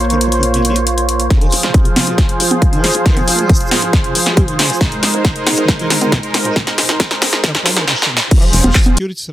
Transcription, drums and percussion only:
0.10 closed hi-hat
0.21 closed hi-hat
0.32 closed hi-hat
0.43 closed hi-hat
0.54 closed hi-hat
0.65 closed hi-hat
0.76 closed hi-hat
0.87 closed hi-hat
0.98 closed hi-hat
1.09 closed hi-hat
1.20 closed hi-hat
1.30 kick, snare, closed hi-hat
1.41 closed hi-hat
1.52 open hi-hat
1.63 snare, closed hi-hat
1.74 kick, closed hi-hat
1.85 closed hi-hat
1.96 snare, open hi-hat, high conga
2.07 closed hi-hat
2.18 kick, snare, closed hi-hat
2.29 closed hi-hat
2.40 open hi-hat
2.51 closed hi-hat, high conga
2.62 kick, closed hi-hat
2.73 closed hi-hat
2.84 snare, open hi-hat
2.95 closed hi-hat
3.06 kick, snare, closed hi-hat
3.17 closed hi-hat, high conga
3.28 open hi-hat
3.39 closed hi-hat
3.49 kick, closed hi-hat
3.60 closed hi-hat
3.71 snare, open hi-hat, high conga
3.82 closed hi-hat
3.93 kick, snare, closed hi-hat
4.04 closed hi-hat
4.15 open hi-hat
4.26 snare, closed hi-hat
4.37 kick, closed hi-hat
4.48 closed hi-hat
4.59 snare, open hi-hat
4.70 closed hi-hat
4.81 kick, snare, closed hi-hat
4.92 closed hi-hat
5.03 snare, open hi-hat
5.14 closed hi-hat
5.25 kick, snare, closed hi-hat
5.36 closed hi-hat
5.47 snare, open hi-hat, high conga
5.58 closed hi-hat
5.68 kick, snare, closed hi-hat
5.79 closed hi-hat
5.90 snare, open hi-hat
6.01 closed hi-hat, high conga
6.12 kick, snare, closed hi-hat
6.23 closed hi-hat
6.34 snare, open hi-hat
6.45 closed hi-hat
6.56 kick, snare, closed hi-hat
6.67 snare, closed hi-hat, high conga
6.78 snare, open hi-hat
6.89 snare, closed hi-hat
7.00 kick, snare, closed hi-hat
7.11 snare, closed hi-hat
7.22 snare, open hi-hat, high conga
7.33 snare, closed hi-hat
7.44 kick, snare, closed hi-hat
7.55 snare, closed hi-hat
7.66 snare, open hi-hat
7.77 snare, closed hi-hat
7.87 snare
8.02 snare
8.17 snare
8.31 kick, closed hi-hat, crash
8.42 closed hi-hat
8.53 open hi-hat
8.64 closed hi-hat, high conga
8.75 kick, clap, closed hi-hat
8.86 closed hi-hat, high conga

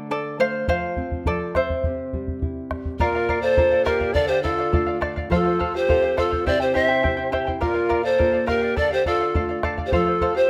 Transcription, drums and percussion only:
0.68 bombo low
0.97 bombo low
1.12 bombo low
1.26 bombo low
1.55 bombo rim, bombo low
1.70 bombo low
1.84 bombo low
2.13 bombo low
2.28 bombo low
2.42 bombo low
2.71 bombo rim, bombo low
2.85 bombo low
3.00 bombo low
3.29 bombo low
3.57 bombo low
3.86 bombo rim, bombo low
4.01 bombo low
4.15 bombo low
4.45 bombo low
4.73 bombo low
5.02 bombo rim, bombo low
5.17 bombo low
5.31 bombo low
5.61 bombo low
5.89 bombo low
6.18 bombo rim, bombo low
6.32 bombo low
6.47 bombo low
6.76 bombo low
7.05 bombo low
7.33 bombo rim, bombo low
7.48 bombo low
7.62 bombo low
7.91 bombo low
8.20 bombo low
8.48 bombo rim, bombo low
8.77 bombo low
9.06 bombo low
9.35 bombo low
9.63 bombo rim, bombo low
9.78 bombo low
9.92 bombo low
10.21 bombo low

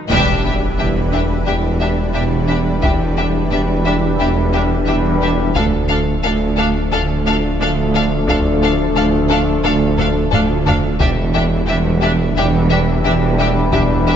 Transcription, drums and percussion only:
0.10 taiko
2.83 taiko
5.56 taiko
8.28 taiko
9.98 taiko low-mid
10.32 taiko low-mid
10.66 taiko low
11.00 taiko
13.73 taiko

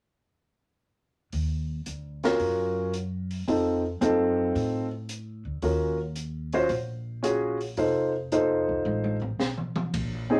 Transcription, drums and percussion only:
1.32 kick, open hi-hat
1.86 closed hi-hat
2.23 snare, open hi-hat
2.40 kick, open hi-hat
2.94 closed hi-hat
3.31 open hi-hat
3.48 kick, open hi-hat
4.02 closed hi-hat
4.55 kick, open hi-hat
5.09 closed hi-hat
5.62 kick, open hi-hat
6.16 closed hi-hat
6.53 open hi-hat
6.69 kick, open hi-hat
7.24 closed hi-hat
7.61 open hi-hat
7.77 kick, open hi-hat
8.32 closed hi-hat
8.69 kick
8.86 high tom
9.04 high tom
9.22 floor tom
9.40 snare
9.58 mid tom
9.76 mid tom
9.94 kick, ride

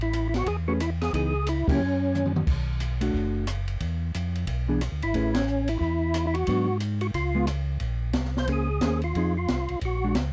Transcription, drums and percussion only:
0.01 ride
0.13 hi-hat pedal, ride
0.34 snare, ride
0.46 kick, ride
0.80 cross-stick, hi-hat pedal, ride
1.01 snare, ride
1.13 kick, ride
1.47 hi-hat pedal, ride
1.68 kick, crash
2.15 hi-hat pedal, mid tom
2.25 mid tom
2.36 mid tom
2.47 kick, crash
2.80 hi-hat pedal, ride
3.01 ride
3.14 kick
3.47 cross-stick, hi-hat pedal, ride
3.68 ride
3.80 kick, ride
4.14 hi-hat pedal, ride
4.35 ride
4.47 kick, ride
4.81 cross-stick, hi-hat pedal, ride
5.02 ride
5.14 kick, ride
5.34 snare, ride
5.47 hi-hat pedal
5.68 ride
5.81 kick
6.14 cross-stick, hi-hat pedal, ride
6.35 ride
6.47 kick, ride
6.80 hi-hat pedal, ride
7.01 ride
7.14 kick, ride
7.47 cross-stick, hi-hat pedal, ride
7.80 kick, ride
8.13 kick, snare, hi-hat pedal, ride
8.25 snare
8.37 snare
8.47 kick, ride
8.81 kick, snare, hi-hat pedal, ride
9.02 ride
9.15 kick, ride
9.48 kick, snare, hi-hat pedal, ride
9.69 ride
9.81 kick, ride
10.15 kick, snare, hi-hat pedal, ride

